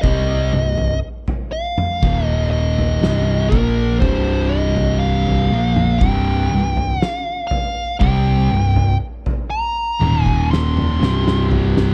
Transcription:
0.02 C2 C3 G3 C4 D#5, kick, floor tom
0.53 C1 C2 G2
0.77 floor tom
1.28 floor tom
1.52 F5
1.78 mid tom
2.02 D#1 D#2 A#2 D#3, kick, floor tom
2.24 D#5
2.51 D#5
2.78 floor tom
3.01 C1 C2 G2 C3, snare
3.49 A#1 A#2 F3 A#3 A#4, kick, floor tom
3.99 C1 C2 G2 C3 C5, kick, floor tom
4.49 D#5
4.76 floor tom
4.99 F5
5.27 floor tom
5.51 A#1 A#2 F3 A#3
5.76 mid tom
5.99 C1 C2 G2 C3 G5, kick, floor tom
6.49 C1 C2 G2
6.77 floor tom
7.02 F5, snare
7.47 F5, floor tom
8.00 C2 C3 G3 C4 G5, kick, floor tom
8.50 C1 C2 G2
8.76 floor tom
9.26 floor tom
9.50 A#5
10.00 D#1 D#2 A#2 D#3, high tom
10.22 G#5, kick
10.51 C6, snare
10.77 mid tom
10.99 C1 C2 G2 C3, snare
11.28 snare
11.51 floor tom
11.77 snare

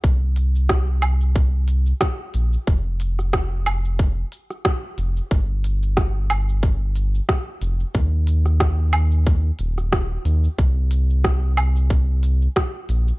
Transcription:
0.03 C2, kick, shaker
0.36 open hi-hat, shaker
0.55 shaker
0.69 kick, cross-stick, shaker
1.02 open hi-hat, low woodblock, shaker
1.21 shaker
1.35 kick, shaker
1.68 open hi-hat, shaker
1.86 shaker
2.01 kick, cross-stick, shaker
2.34 A#1, open hi-hat, shaker
2.53 shaker
2.67 F1, kick, shaker
3.00 open hi-hat, shaker
3.19 cross-stick, shaker
3.33 kick, cross-stick, shaker
3.66 open hi-hat, low woodblock, shaker
3.85 shaker
3.99 kick, shaker
4.32 open hi-hat, shaker
4.50 cross-stick, shaker
4.65 kick, cross-stick, shaker
4.98 F1, open hi-hat, shaker
5.17 shaker
5.31 G1, kick, shaker
5.64 open hi-hat, shaker
5.83 shaker
5.97 kick, cross-stick, shaker
6.30 open hi-hat, low woodblock, shaker
6.49 shaker
6.63 kick, shaker
6.96 open hi-hat, shaker
7.15 shaker
7.29 kick, cross-stick, shaker
7.61 F1, open hi-hat, shaker
7.80 shaker
7.94 D#2, kick, shaker
8.27 open hi-hat, shaker
8.46 cross-stick, shaker
8.60 kick, cross-stick, shaker
8.93 open hi-hat, low woodblock, shaker
9.11 shaker
9.26 kick, shaker
9.59 D#1, open hi-hat, shaker
9.78 cross-stick, shaker
9.93 kick, cross-stick, shaker
10.25 D#2, open hi-hat, shaker
10.44 shaker
10.58 C2, kick, shaker
10.91 open hi-hat, shaker
11.10 shaker
11.24 kick, cross-stick, shaker
11.57 open hi-hat, low woodblock, shaker
11.76 shaker
11.90 kick, shaker
12.23 open hi-hat, shaker
12.42 shaker
12.56 kick, cross-stick, shaker
12.89 A#1, open hi-hat, shaker
13.08 shaker

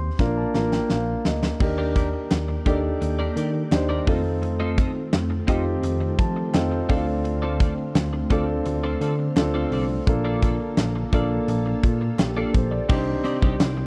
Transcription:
Already playing: C4 D#4 G4 C5 C6
0.19 A#1 A#3 D4 F4 A#4 A#5, kick, snare
0.37 A5
0.54 A1 A#3 D4 F4 A#4, snare
0.72 G5, snare
0.90 A#1 F5, snare
1.25 D2 D#5, snare
1.43 snare
1.59 D#2 D#3 A#3 D4 D#4 G4 A#4 D5, muted clean electric guitar stroke, kick, crash
1.78 D4 G4 A#4 D5
1.95 D4 G4 A#4 D5, kick, closed hi-hat
2.13 muted clean electric guitar stroke
2.31 D#2, snare, clap, closed hi-hat
2.48 muted clean electric guitar stroke
2.66 D#2 D4 D#4 G4 A4 A#4 D5, kick, closed hi-hat
2.84 muted clean electric guitar stroke
3.01 D#2, muted clean electric guitar stroke, closed hi-hat
3.19 D4 G4 A#4 D5
3.36 D#3 D4 G4 A#4 D5, closed hi-hat
3.54 muted clean electric guitar stroke
3.71 D#2 D4 D#4 G4 C5, muted clean electric guitar stroke, snare, clap, closed hi-hat
3.89 D4 G4 A#4 D5
4.07 F2 A3 C4 D#4 F4 A4 D#5, kick, open hi-hat
4.25 muted clean electric guitar stroke
4.42 muted clean electric guitar stroke, closed hi-hat
4.60 C4 F4 A4 D#5
4.77 C4 F4 A4 D#5, kick, closed hi-hat
4.95 muted clean electric guitar stroke
5.13 F2, snare, clap, closed hi-hat
5.30 muted clean electric guitar stroke
5.47 F2 C4 D#4 F4 G4 A4 D#5, kick, closed hi-hat
5.65 muted clean electric guitar stroke
5.83 F2, muted clean electric guitar stroke, closed hi-hat
6.01 muted clean electric guitar stroke
6.19 F3 A5, kick, closed hi-hat
6.36 muted clean electric guitar stroke
6.53 F2 C4 D#4 F4 A4 G5, muted clean electric guitar stroke, snare, clap, closed hi-hat
6.72 muted clean electric guitar stroke
6.88 D2 D3 C4 D4 D#4 F4 A4 D5 F5, kick, open hi-hat
6.96 F4
7.07 muted clean electric guitar stroke
7.25 muted clean electric guitar stroke, closed hi-hat
7.42 C4 F4 A4 D5
7.60 C4 F4 A4 D5, kick, closed hi-hat
7.78 muted clean electric guitar stroke
7.95 D2, snare, clap, closed hi-hat
8.13 muted clean electric guitar stroke
8.30 D2 C4 D4 F4 A4 D5, kick, closed hi-hat
8.48 muted clean electric guitar stroke
8.66 D2, muted clean electric guitar stroke, closed hi-hat
8.84 C4 F4 A4 D5
9.01 D3 C4 F4 A4 D5, closed hi-hat
9.20 muted clean electric guitar stroke
9.36 D2 C4 D4 F4 A4, muted clean electric guitar stroke, snare, clap, closed hi-hat
9.54 C4 F4 A4 D5
9.72 C2 C4 F4 A4 D5, open hi-hat
9.89 muted clean electric guitar stroke
10.07 A#1 A#3 D4 F4 A4, muted clean electric guitar stroke, kick, closed hi-hat
10.25 D4 F4 A4 D5
10.42 D4 F4 A4 D5, kick, closed hi-hat
10.60 muted clean electric guitar stroke
10.77 A#1, snare, clap, closed hi-hat
10.96 muted clean electric guitar stroke
11.13 A#1 A#3 D4 F4 A4 D5, kick, closed hi-hat
11.31 muted clean electric guitar stroke
11.47 A#1, muted clean electric guitar stroke, closed hi-hat
11.66 muted clean electric guitar stroke
11.83 A#2, kick, closed hi-hat
12.01 muted clean electric guitar stroke
12.18 A#1 G4, muted clean electric guitar stroke, snare, clap, closed hi-hat
12.37 D4 F4 A4 D5
12.53 A#1 C5, muted clean electric guitar stroke, kick, closed hi-hat
12.71 D5, muted clean electric guitar stroke
12.88 C2 C3 D#3 G3 C4 D4 D#4 G4 C5 D5, kick, crash
13.24 C4 D#4 G4 D5, closed hi-hat
13.42 C2 C4 D#4 G4 D5, kick
13.60 C2, snare, clap, closed hi-hat, tambourine
13.77 muted clean electric guitar stroke

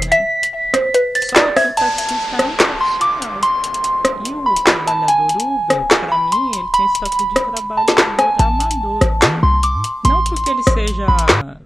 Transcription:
Already playing: E1
0.02 closed hi-hat
0.12 E5 B6, closed hi-hat
0.43 closed hi-hat
0.74 C5, cross-stick, closed hi-hat
0.94 B4, closed hi-hat
1.15 A6, closed hi-hat
1.22 closed hi-hat
1.29 closed hi-hat
1.36 D5, snare, clap
1.56 E5 G#6, cross-stick, open hi-hat
1.77 A5, closed hi-hat, downlifter
1.98 closed hi-hat
2.09 closed hi-hat
2.39 cross-stick, closed hi-hat
2.60 snare, clap, closed hi-hat
2.81 C6
3.01 D6, closed hi-hat
3.22 closed hi-hat
3.43 C6, closed hi-hat
3.64 closed hi-hat
3.74 closed hi-hat
3.84 closed hi-hat
4.05 cross-stick, closed hi-hat
4.25 closed hi-hat
4.46 B5
4.57 closed hi-hat
4.67 snare, clap
4.88 A5, closed hi-hat
5.08 G#5, closed hi-hat
5.29 closed hi-hat
5.40 closed hi-hat
5.70 cross-stick, closed hi-hat
5.91 snare, clap, closed hi-hat
6.12 B5
6.32 C6, closed hi-hat
6.53 closed hi-hat
6.74 B5, closed hi-hat
6.95 closed hi-hat
7.05 closed hi-hat
7.12 closed hi-hat
7.19 closed hi-hat
7.36 cross-stick, closed hi-hat
7.56 closed hi-hat
7.77 A5
7.88 snare, closed hi-hat
7.98 snare, clap
8.19 G#5, cross-stick, closed hi-hat
8.39 A1 A5, closed hi-hat
8.60 closed hi-hat
8.71 closed hi-hat
9.01 A1, cross-stick, closed hi-hat
9.22 E3, snare, clap, closed hi-hat
9.43 C2 C6
9.63 D6, closed hi-hat
9.74 A2
9.84 closed hi-hat
10.05 A1 C6, closed hi-hat
10.26 closed hi-hat
10.36 closed hi-hat
10.46 closed hi-hat
10.67 A1, cross-stick, closed hi-hat
10.87 closed hi-hat
11.08 A1 B5
11.19 closed hi-hat
11.29 A2, snare, clap

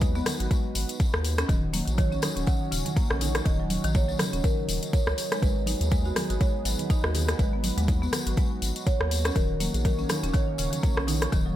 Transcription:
Already playing: D#2 B3 D#4 F#4 B4 D#5
0.01 D#4, kick, closed hi-hat, tambourine, high conga
0.15 B3, tambourine
0.26 F#3, cross-stick, open hi-hat, tambourine, high conga, low conga
0.40 G#1 F#4, closed hi-hat, tambourine
0.51 G#3, kick, closed hi-hat, tambourine
0.75 G#1, open hi-hat, tambourine
0.89 closed hi-hat, tambourine
1.00 kick, closed hi-hat, tambourine
1.14 D#2, cross-stick
1.25 open hi-hat, tambourine
1.38 C#4, cross-stick, closed hi-hat, tambourine
1.49 D#1 D#3 F#3 C#4 D#4 F#4 C#5, kick, closed hi-hat, tambourine, high conga
1.73 A#3, open hi-hat, tambourine, high conga
1.87 A#1, closed hi-hat, tambourine
1.98 D#3 C#5, kick, closed hi-hat, tambourine, high conga
2.12 C#4, tambourine
2.22 D#4, cross-stick, open hi-hat, tambourine, high conga, low conga
2.36 D#1 C#4, closed hi-hat, tambourine
2.47 D#3 F#5, kick, closed hi-hat, tambourine
2.72 D#1 C#3, open hi-hat, tambourine
2.85 closed hi-hat, tambourine, high conga, low conga
2.96 A#3, kick, closed hi-hat, tambourine
3.10 A#1 C#4, cross-stick
3.21 D#4, open hi-hat, tambourine, low conga
3.35 cross-stick, closed hi-hat, tambourine
3.45 D#1 D#3 D#5, kick, closed hi-hat, tambourine, high conga
3.60 F#3
3.70 open hi-hat, tambourine, high conga
3.84 A#1 D#3, closed hi-hat, tambourine
3.95 A#3 C#5, kick, closed hi-hat, tambourine, high conga
4.09 F#3, tambourine
4.19 C#3, cross-stick, open hi-hat, tambourine, high conga, low conga
4.33 D#1 C#4, closed hi-hat, tambourine
4.44 D#3 A#4, kick, closed hi-hat, tambourine
4.69 D#1, open hi-hat, tambourine
4.83 closed hi-hat, tambourine
4.93 C#5, kick, closed hi-hat, tambourine
5.07 C#2, cross-stick
5.18 open hi-hat, tambourine
5.32 G#3, cross-stick, closed hi-hat, tambourine
5.42 G#1 G#3 B3 G#4 B4, kick, closed hi-hat, tambourine, high conga
5.66 D#4, open hi-hat, tambourine, high conga
5.81 D#2, closed hi-hat, tambourine
5.91 G#3, kick, closed hi-hat, tambourine, high conga
6.05 F#4, tambourine
6.16 G#4, cross-stick, open hi-hat, tambourine, high conga, low conga
6.30 G#1 F#4, closed hi-hat, tambourine
6.41 G#3 C#5, kick, closed hi-hat, tambourine
6.65 G#1 F#3, open hi-hat, tambourine
6.78 closed hi-hat, tambourine, high conga, low conga
6.90 D#4 D#5, kick, closed hi-hat, tambourine
7.04 D#2 F#4, cross-stick
7.14 G#4, open hi-hat, tambourine, low conga
7.28 cross-stick, closed hi-hat, tambourine
7.39 G#1 G#3 F#4 B4, kick, closed hi-hat, tambourine, high conga
7.53 B3
7.64 open hi-hat, tambourine, high conga
7.77 D#2 G#3, closed hi-hat, tambourine
7.88 D#4, kick, closed hi-hat, tambourine, high conga
8.02 B3, tambourine
8.12 F#3, cross-stick, open hi-hat, tambourine, high conga, low conga
8.26 G#1 F#4, closed hi-hat, tambourine
8.37 G#3, kick, closed hi-hat, tambourine
8.62 G#1, open hi-hat, tambourine
8.76 closed hi-hat, tambourine
8.87 C#5, kick, closed hi-hat, tambourine
9.00 D#2, cross-stick
9.11 open hi-hat, tambourine
9.25 C#4, cross-stick, closed hi-hat, tambourine
9.35 D#1 D#3 A#3 C#4 A#4 C#5, kick, closed hi-hat, tambourine, high conga
9.60 A#3, open hi-hat, tambourine, high conga
9.74 A#1 G#4, closed hi-hat, tambourine
9.85 D#3 A#4, kick, closed hi-hat, tambourine, high conga
9.99 C#4, tambourine
10.09 D#4, cross-stick, open hi-hat, tambourine, high conga, low conga
10.23 D#1 C#4, closed hi-hat, tambourine
10.33 D#3 C#5, kick, closed hi-hat, tambourine
10.58 D#1 C#3, open hi-hat, tambourine
10.72 closed hi-hat, tambourine, high conga, low conga
10.83 A#3, kick, closed hi-hat, tambourine
10.97 A#1 C#4, cross-stick
11.07 D#4, open hi-hat, tambourine, low conga
11.21 cross-stick, closed hi-hat, tambourine
11.32 D#1 D#3, kick, closed hi-hat, tambourine, high conga
11.46 F#3

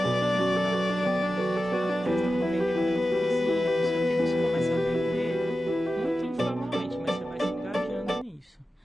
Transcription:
Already playing: F#3 B3 D5
0.05 B1 B3 B4
0.21 D4 D5
0.39 F#2 F#4 A5
0.56 A4 D5
0.72 F#4 A4 B4
0.89 D4 D5
1.05 B3 D5 G5
1.22 D4 D5
1.38 F#4 A4 B4
1.56 A4 A5
1.72 B3 F#4
1.89 D4
2.06 E2 G3 E4 B4
2.24 B3 G4
2.40 B3 E4 E5
2.58 G4
2.75 E4 G5
2.92 B3 G4
3.10 E3 G3 F#4 G4
3.29 B3 G4
3.46 E4 G4
3.64 G4 E5
3.83 B3 E4
4.02 B3
4.19 E2 G3 E4
4.38 B3 G4
4.56 B2 E4 E5
4.75 G4
4.93 E4 G4
5.12 B3 G4
5.30 G3 F#4 G4
5.49 B3 G4
5.67 E4 G4
5.86 G4 E5
6.03 B3 E4
6.22 B3
6.38 B1 F#3 A4 B4 D5
6.57 A5
6.72 F#2 F#3 A4 D5
6.91 B4
7.07 F#3 B3 A4 D5 A5
7.25 A5
7.40 F#3 D4 A4 B4 D5
7.58 D5
7.74 F#3 A4 D5
7.90 B4
8.07 F#3 B3 A4 D5 F#5

